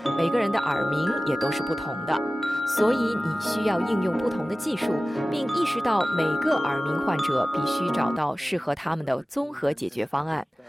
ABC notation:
X:1
M:4/4
L:1/16
Q:1/4=88
K:Db
V:1 name="Glockenspiel"
e'3 f'3 a'2 a'6 f'2 | e'8 z8 | e'3 f'3 d'4 e'6 |]
V:2 name="Upright piano"
[DEFAd]2 z2 [DEFAc]2 [DEFAB]2 [DEFAd]2 z2 [DEFAd]2 z2 | [B,EABe]2 z2 [B,EABe]2 [B,EABg]2 [B,EABc]2 z2 [B,EABe]2 [DEFAd]2- | [DEFAd]2 z2 [DEFAd]2 [DEFAB]2 [DEFAd]2 z2 [DEFAd]2 [B,DGBd]2 |]
V:3 name="Upright piano" clef=bass
[D,,D,]16 | [A,,,A,,]12- [A,,,A,,]2 [D,,D,]2- | [D,,D,]12- [D,,D,]2 [G,,,G,,]2 |]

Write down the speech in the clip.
每个人的耳鸣也都是不同的。所以你需要应用不同的技术，并意识到每个耳鸣患者必须找到适合他们的综合解决方案，